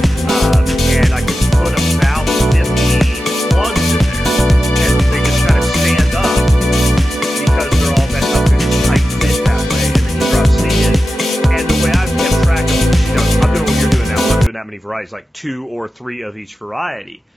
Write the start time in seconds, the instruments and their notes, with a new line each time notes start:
Already playing: string section A3 C4 G4 B4
0.04 fingered electric bass A1, kick, snare, closed hi-hat, maracas
0.17 fingered electric bass E2, closed hi-hat, high conga, maracas, shaker
0.29 tine electric piano A3 C4 G4 B4, muted fingered electric bass stroke, open hi-hat, high conga, low conga, maracas
0.41 fingered electric bass A1, tine electric piano A3 C4 G4 B4, closed hi-hat, maracas, shaker
0.53 fingered electric bass E1, kick, closed hi-hat, maracas, shaker
0.66 snare, closed hi-hat, shaker, maracas
0.78 fingered electric bass E1, open hi-hat, maracas
0.91 closed hi-hat, maracas, shaker
1.03 kick, snare, closed hi-hat, shaker, maracas
1.16 closed hi-hat, shaker
1.27 string section B3 A4 D5, muted fingered electric bass stroke, cross-stick, open hi-hat, low conga, maracas
1.40 fingered electric bass B1, closed hi-hat, maracas, shaker
1.52 fingered electric bass B1, tine electric piano A3 D4 F#4 B4, kick, closed hi-hat, maracas, shaker
1.65 closed hi-hat, maracas, shaker
1.77 fingered electric bass E2, cross-stick, open hi-hat, low conga, maracas
1.91 closed hi-hat, shaker, maracas
2.02 fingered electric bass B1, kick, snare, closed hi-hat, maracas, shaker
2.15 fingered electric bass F#1, closed hi-hat, high conga, shaker
2.27 tine electric piano A3 D4 F#4 B4, open hi-hat, high conga, low conga, maracas
2.39 fingered electric bass B1, tine electric piano A3 D4 F#4 B4, closed hi-hat, maracas, shaker
2.52 kick, closed hi-hat, maracas, shaker
2.64 closed hi-hat, low conga, shaker, maracas
2.77 open hi-hat, maracas
2.90 closed hi-hat, maracas, shaker
3.01 kick, snare, closed hi-hat, maracas, shaker
3.15 closed hi-hat, shaker
3.26 cross-stick, open hi-hat, maracas
3.39 closed hi-hat, maracas, shaker
3.51 tine electric piano A3 D4 F#4 B4, kick, closed hi-hat, shaker, maracas
3.64 closed hi-hat, maracas, shaker
3.76 fingered electric bass E2, cross-stick, open hi-hat, low conga, maracas
3.89 closed hi-hat, maracas, shaker
4.00 fingered electric bass B1, kick, snare, closed hi-hat, maracas, shaker
4.13 fingered electric bass F#1, closed hi-hat, high conga, maracas, shaker
4.25 tine electric piano A3 D4 F#4 B4, muted fingered electric bass stroke, open hi-hat, high conga, low conga, maracas
4.38 fingered electric bass B1, tine electric piano A3 D4 F#4 B4, closed hi-hat, maracas, shaker
4.50 kick, closed hi-hat, maracas, shaker
4.63 closed hi-hat, maracas, shaker
4.76 open hi-hat, maracas
4.88 fingered electric bass B1, closed hi-hat, maracas, shaker
5.00 kick, snare, closed hi-hat, maracas, shaker
5.12 closed hi-hat, shaker
5.24 string section B4, cross-stick, open hi-hat, low conga, maracas
5.37 closed hi-hat, maracas, shaker
5.49 fingered electric bass B1, tine electric piano A3 D4 F#4 B4, kick, closed hi-hat, shaker, maracas
5.62 closed hi-hat, maracas, shaker
5.74 fingered electric bass E2, cross-stick, open hi-hat, low conga, maracas
5.86 closed hi-hat, maracas, shaker
5.98 fingered electric bass B1, kick, snare, closed hi-hat, maracas, shaker
6.11 fingered electric bass F#1, closed hi-hat, high conga, shaker
6.23 tine electric piano A3 D4 F#4 B4, open hi-hat, high conga, low conga, maracas
6.35 fingered electric bass B1, tine electric piano A3 D4 F#4 B4, closed hi-hat, maracas, shaker
6.48 kick, closed hi-hat, maracas, shaker
6.61 closed hi-hat, low conga, shaker, maracas
6.73 open hi-hat, maracas
6.86 closed hi-hat, maracas, shaker
6.98 kick, snare, closed hi-hat, maracas, shaker
7.11 closed hi-hat, shaker
7.22 cross-stick, open hi-hat, maracas
7.36 closed hi-hat, maracas, shaker
7.47 tine electric piano A3 D4 F#4 B4, kick, closed hi-hat, maracas, shaker
7.60 closed hi-hat, maracas, shaker
7.71 fingered electric bass E2, kick, cross-stick, open hi-hat, low conga, maracas
7.85 closed hi-hat, maracas, shaker
7.97 fingered electric bass B1, kick, snare, closed hi-hat, maracas, shaker
8.09 fingered electric bass F#1, open hi-hat, high conga, maracas, shaker
8.22 tine electric piano A3 D4 F#4 B4, muted fingered electric bass stroke, open hi-hat, high conga, low conga, maracas
8.34 fingered electric bass B1, tine electric piano A3 D4 F#4 B4, closed hi-hat, shaker, maracas
8.46 kick, closed hi-hat, maracas, shaker
8.59 snare, closed hi-hat, maracas, shaker
8.71 open hi-hat, maracas
8.84 fingered electric bass B1, closed hi-hat, maracas, shaker
8.96 kick, snare, closed hi-hat, maracas, shaker
9.09 closed hi-hat, maracas, shaker
9.21 fingered electric bass B1, cross-stick, open hi-hat, low conga, maracas
9.34 closed hi-hat, shaker, maracas
9.45 fingered electric bass A1, string section A3 C4 G4, tine electric piano A3 C4 G4 B4, kick, closed hi-hat, crash, maracas, shaker
9.58 closed hi-hat, maracas, shaker
9.70 fingered electric bass D2, cross-stick, open hi-hat, low conga, maracas
9.83 closed hi-hat, maracas, shaker
9.95 fingered electric bass A1, kick, snare, closed hi-hat, shaker, maracas
10.09 fingered electric bass E2, closed hi-hat, high conga, shaker
10.20 tine electric piano A3 C4 G4 B4, open hi-hat, high conga, low conga, maracas
10.33 fingered electric bass A1, tine electric piano A3 C4 G4 B4, closed hi-hat, maracas, shaker
10.45 kick, closed hi-hat, maracas, shaker
10.58 closed hi-hat, low conga, shaker, maracas
10.70 open hi-hat, maracas
10.83 closed hi-hat, maracas, shaker
10.94 kick, snare, closed hi-hat, maracas, shaker
11.07 closed hi-hat, shaker
11.19 cross-stick, open hi-hat, maracas
11.32 closed hi-hat, maracas, shaker
11.44 tine electric piano A3 C4 G4 B4, kick, closed hi-hat, maracas, shaker
11.57 closed hi-hat, maracas, shaker
11.69 fingered electric bass D2, cross-stick, open hi-hat, low conga, maracas
11.81 closed hi-hat, maracas, shaker
11.94 fingered electric bass A1, kick, snare, closed hi-hat, maracas, shaker
12.06 fingered electric bass E2, closed hi-hat, high conga, maracas, shaker
12.18 tine electric piano A3 C4 G4 B4, muted fingered electric bass stroke, open hi-hat, high conga, low conga, maracas
12.31 fingered electric bass A1, tine electric piano A3 C4 G4 B4, closed hi-hat, shaker, maracas
12.43 kick, closed hi-hat, maracas, shaker
12.56 closed hi-hat, maracas, shaker
12.68 open hi-hat, maracas
12.81 fingered electric bass A1, closed hi-hat, maracas, shaker
12.93 kick, snare, closed hi-hat, maracas, shaker
13.06 closed hi-hat, shaker
13.17 cross-stick, open hi-hat, low conga, maracas
13.30 closed hi-hat, maracas, shaker
13.42 fingered electric bass A1, tine electric piano A3 C4 G4 B4, kick, closed hi-hat, maracas, shaker
13.55 closed hi-hat, maracas, shaker
13.66 fingered electric bass D2, cross-stick, open hi-hat, low conga, maracas
13.80 closed hi-hat, maracas, shaker
13.92 fingered electric bass A1, kick, snare, closed hi-hat, maracas, shaker
14.04 fingered electric bass E2, closed hi-hat, high conga, shaker
14.16 tine electric piano A3 C4 G4 B4, open hi-hat, high conga, low conga, maracas
14.29 fingered electric bass A1, tine electric piano A3 C4 G4 B4, closed hi-hat, maracas, shaker
14.41 kick, closed hi-hat, maracas, shaker